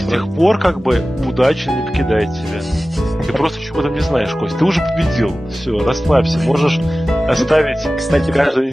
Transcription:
0.00 0.61 G2 medium
0.00 0.88 G2 medium
0.00 0.35 G3 soft
0.00 0.35 B3 medium
0.00 0.35 E4 medium
0.14 closed hi-hat soft
0.39 0.72 G3 medium
0.39 0.72 B3 soft
0.39 0.73 E4 medium
0.39 closed hi-hat soft
0.65 0.89 F#2 medium
0.65 kick soft
0.65 closed hi-hat soft
0.91 1.15 B1 medium
0.91 1.91 B2 medium
0.91 1.64 A3 medium
0.91 1.64 D4 soft
0.91 1.64 E4 medium
0.91 kick medium
0.91 cross-stick medium
0.91 closed hi-hat medium
1.17 1.90 B1 medium
1.17 closed hi-hat soft
1.43 cross-stick medium
1.43 closed hi-hat soft
1.68 2.41 G#3 medium
1.68 2.41 D4 medium
1.68 2.41 F#4 medium
1.68 1.93 G#5 medium
1.68 kick soft
1.68 closed hi-hat soft
1.94 2.67 E2 loud
1.94 2.94 E3 medium
1.94 2.68 F#5 medium
1.94 kick medium
1.94 closed hi-hat medium
2.20 closed hi-hat soft
2.45 2.78 G#3 medium
2.45 2.78 D4 medium
2.45 2.78 F#4 medium
2.45 cross-stick medium
2.45 closed hi-hat soft
2.71 2.94 E2 medium
2.71 kick soft
2.71 closed hi-hat soft
2.97 3.20 A1 medium
2.97 3.97 A3 medium
2.97 3.47 C#4 medium
2.97 3.48 G#4 medium
2.97 3.48 B4 medium
2.97 kick medium
2.97 closed hi-hat medium
3.22 3.95 A1 medium
3.22 cross-stick medium
3.22 closed hi-hat soft
3.48 closed hi-hat soft
3.73 4.47 C#4 medium
3.73 4.47 G#4 medium
3.73 4.47 B4 medium
3.73 kick soft
3.73 closed hi-hat soft
3.99 4.72 E2 medium
3.99 4.99 E3 medium
3.99 4.25 E5 medium
3.99 kick medium
3.99 cross-stick medium
3.99 closed hi-hat medium
4.25 4.51 G#4 medium
4.25 closed hi-hat soft
4.50 4.83 C#4 medium
4.50 4.83 G#4 medium
4.50 4.84 B4 medium
4.50 closed hi-hat soft
4.55 4.77 B4 medium
4.76 5.00 A1 medium
4.76 5.02 E5 loud
4.76 kick soft
4.76 closed hi-hat soft
5.01 5.26 B1 medium
5.01 6.02 B2 medium
5.01 5.53 A3 medium
5.01 5.53 D4 medium
5.01 5.53 F#4 medium
5.01 kick medium
5.01 cross-stick medium
5.01 closed hi-hat medium
5.06 5.20 D5 medium
5.28 6.01 B1 medium
5.28 closed hi-hat soft
5.53 cross-stick medium
5.53 closed hi-hat soft
5.79 6.51 D4 medium
5.79 6.52 G#4 medium
5.79 6.52 B4 medium
5.79 kick soft
5.79 closed hi-hat soft
6.04 6.77 E2 medium
6.04 7.05 E3 medium
6.04 kick medium
6.04 closed hi-hat medium
6.30 closed hi-hat soft
6.56 7.03 D4 medium
6.56 7.03 G#4 medium
6.56 7.03 B4 medium
6.56 cross-stick medium
6.56 closed hi-hat soft
6.81 7.05 E2 medium
6.81 kick soft
6.81 closed hi-hat soft
7.07 7.31 A1 medium
7.07 8.07 A3 medium
7.07 7.58 C#4 soft
7.07 7.58 G#4 soft
7.07 7.59 B4 medium
7.07 7.32 E5 medium
7.07 kick medium
7.07 closed hi-hat medium
7.33 8.06 A1 medium
7.33 7.59 C#5 medium
7.33 cross-stick medium
7.33 closed hi-hat soft
7.58 7.85 E5 medium
7.58 closed hi-hat soft
7.84 8.46 C#4 medium
7.84 8.46 G#4 medium
7.84 8.46 B4 medium
7.84 8.09 D5 medium
7.84 kick soft
7.84 closed hi-hat soft
8.09 8.46 E2 medium
8.09 8.46 E3 medium
8.09 8.46 C#5 medium
8.09 kick medium
8.09 cross-stick medium
8.09 closed hi-hat medium
8.35 closed hi-hat soft

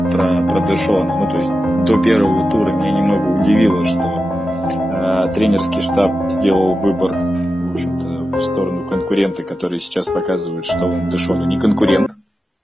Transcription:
0.00 0.18 F2 soft
0.00 0.14 D#5 soft
0.05 0.28 C5 soft
0.19 0.45 C4 soft
0.19 0.43 C6 soft
0.33 0.57 D#5 soft
0.47 0.73 D#3 soft
0.47 0.74 C4 soft
0.47 0.71 G#5 soft
0.63 0.86 D#5 soft
0.78 1.04 C4 soft
0.78 0.92 C#5 soft
0.94 1.15 D#5 soft
1.08 1.33 D#3 soft
1.08 1.33 C4 soft
1.08 1.30 G#5 soft
1.23 1.44 D#5 soft
1.35 1.61 C4 soft
1.35 1.58 C5 soft
1.50 1.73 D#5 soft
1.63 1.92 F2 medium
1.63 1.87 C5 soft
1.78 2.01 D#5 soft
1.94 2.19 C4 soft
1.94 2.16 C6 soft
2.08 2.31 D#5 soft
2.23 2.49 D#3 soft
2.23 2.49 C4 soft
2.23 2.46 G#5 medium
2.37 2.60 D#5 soft
2.50 2.77 C4 soft
2.50 2.65 C#5 soft
2.66 2.89 D#5 soft
2.80 3.07 D#3 soft
2.80 3.07 C4 soft
2.80 3.04 G#5 soft
2.95 3.19 D#5 soft
3.10 3.37 C4 soft
3.10 3.34 C5 soft
3.24 3.39 D#5 soft
3.39 3.69 F2 medium
3.39 3.63 E5 soft
3.55 3.79 C5 soft
3.70 3.97 C4 soft
3.70 3.94 C6 soft
3.85 4.10 E5 soft
3.99 4.28 E3 soft
3.99 4.28 C4 soft
3.99 4.25 G5 soft
4.17 4.41 E5 soft
4.30 4.59 C4 soft
4.30 4.47 C#5 soft
4.47 4.72 E5 soft
4.63 4.92 E3 soft
4.63 4.91 C4 soft
4.63 4.88 G5 soft
4.79 5.04 E5 soft
4.94 5.23 C4 soft
4.94 5.20 C5 soft
5.11 5.36 E5 soft
5.25 5.56 F2 soft
5.25 5.51 C5 soft
5.42 5.67 E5 soft
5.58 5.86 C4 soft
5.58 5.83 C6 soft
5.73 5.98 E5 soft
5.89 6.18 E3 soft
5.89 6.17 C4 soft
5.89 6.14 G5 soft
6.04 6.30 E5 soft
6.20 6.49 C4 soft
6.20 6.36 C#5 soft
6.37 6.62 E5 soft
6.52 6.81 E3 soft
6.52 6.81 C4 soft
6.52 6.78 G5 soft
6.67 6.93 E5 soft
6.84 7.12 C4 soft
6.84 7.09 C5 soft
6.99 7.15 E5 soft
7.13 8.90 F2 soft
7.13 8.34 D#5 medium
7.75 8.70 C3 soft
8.33 10.68 C4 soft
8.33 10.05 G#4 soft
8.33 8.94 C5 medium
8.91 10.09 A#4 medium
10.07 10.71 G#4 medium
10.69 12.06 F2 soft
10.69 11.82 E5 medium
11.30 12.06 C3 soft
11.82 11.90 C#5 soft
11.88 12.06 C4 soft
11.88 12.06 G4 soft
11.88 12.06 C5 medium

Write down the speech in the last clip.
про, про Дэшона, ну, то есть до первого тура меня немного удивило, что тренерский штаб сделал выбор, в общем-то, в сторону конкурента, который сейчас показывает, что он Дэшону не конкурент.